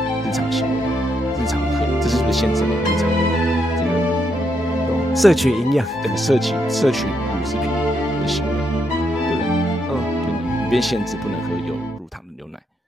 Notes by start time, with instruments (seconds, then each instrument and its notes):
Already playing: double bass section A1, viola section C4 E4, cello section C4, violin section A4 C5
0.08 violin section G5
0.34 violin section A4 C5 F5
0.60 violin section E5
0.84 double bass section C2, viola section E4, violin section D5
1.11 violin section C5
1.24 violin section F5
1.36 double bass section D2, cello section D4, viola section D4 F4, violin section A4
1.60 violin section D5
1.85 viola section C4 G4, cello section F4, violin section A4
2.11 viola section B3
2.36 viola section A3 F4, cello section A4
2.61 cello section B4
2.85 double bass section E2, viola section G#3 E4, violin section C5 C6
3.10 violin section B5
3.34 viola section B3, violin section G#4 B4 A5
3.59 violin section G#5
3.72 violin section E5
3.84 double bass section F2, viola section D4, cello section A4, violin section A4 D5
4.18 violin section D5
4.35 double bass section E2, viola section A3 C4, cello section C4, violin section A4 C5 E5
5.00 violin section F5
5.13 violin section G#5
5.26 violin section A5
5.38 double bass section E2, viola section G#3 B3, violin section G#4 B4 B5
5.52 violin section C6
5.65 violin section B5
5.79 violin section G#5
5.90 double bass section A1, viola section A3 C4, violin section E4 C5 A5
6.16 violin section G5
6.42 viola section C4, violin section E4 C5 F5, cello section A4
6.67 violin section E5
6.93 double bass section C2, cello section G4, violin section A4 D5
7.19 violin section C5
7.32 violin section F5
7.45 double bass section D2, viola section A3 D4, cello section F4, violin section F4 A4
7.70 viola section B3, cello section A4
7.94 viola section A3 F4, violin section D4, cello section G4
8.18 viola section G3, cello section F4
8.43 viola section A3 F4, violin section D4 D5
8.91 double bass section E2, viola section E3 B3, cello section E4, violin section E4 G#4 B5
9.16 viola section C4, violin section A5
9.41 double bass section F2, viola section A3 D4, cello section D4, violin section D4 A4 G5
9.66 violin section F5
9.80 violin section D5
9.92 double bass section E2, viola section B3 D4, violin section E4 G#4 E5, cello section E4
10.32 violin section G#5
10.44 double bass section A1, viola section A3 C4, cello section C4, violin section E4 A4 G#5
10.98 viola section A3 C4, violin section E4 A4 A5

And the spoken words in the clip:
日常行为、日常喝？这是不是限制你日常这个哦摄取营养、对摄取摄取乳制品的行为，对不对？嗯，就你你变限制不能喝有乳糖的牛奶，